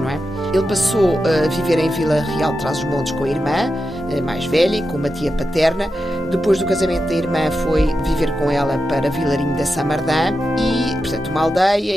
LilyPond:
<<
  \new Staff \with { instrumentName = "Trumpet" } { \time 3/4 \key f \major \tempo 4 = 94 d''2 a''4~ | a''2 g''4 | f''4 g''8 f''4 e''8 | f''4 f''4 f''4 |
g''4 g''4 a''4 | g''4 g''4 g''4 | }
  \new Staff \with { instrumentName = "Flugelhorn" } { \time 3/4 \key f \major b'8 d''8 e''8 d''8 c''4 | bes'4 c''4 c''4 | c''2 a'8 bes'8 | c''8 c''8 f''8 d''8 c''4 |
bes'8 a'8 bes'4 f'8 f'8 | g'8 g'8 c''8 a'8 g'4 | }
  \new Staff \with { instrumentName = "French horn" } { \time 3/4 \key f \major g2. | bes4 a4 g4 | a2~ a8 r8 | f'4 f'4 f'4 |
e'4 e'4 f'4 | e'4 e'4 e'4 | }
  \new Staff \with { instrumentName = "Trombone" } { \time 3/4 \key f \major r8 a'8 g'4 \tuplet 3/2 { f'4 e'8 } | r8 g'8 \tuplet 3/2 { f'4 c'8 } e'4 | f'2 r4 | a4 a4 a8 bes8 |
c'4 c'4 c'4 | c'4 c'4 c'4 | }
  \new Staff \with { instrumentName = "Tuba" } { \clef bass \time 3/4 \key f \major g,4 b,,4 c,4 | d,4 c,4 c,4 | f,2~ f,8 r8 | f,2. |
c,2 f,4 | c,2. | }
>>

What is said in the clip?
não é? Ele passou a viver em Vila Real de Trás-os-Montes com a irmã, eh, mais velha, com uma tia paterna. Depois do casamento da irmã, foi viver com ela para Vilarinho da Samardã e, portanto, uma aldeia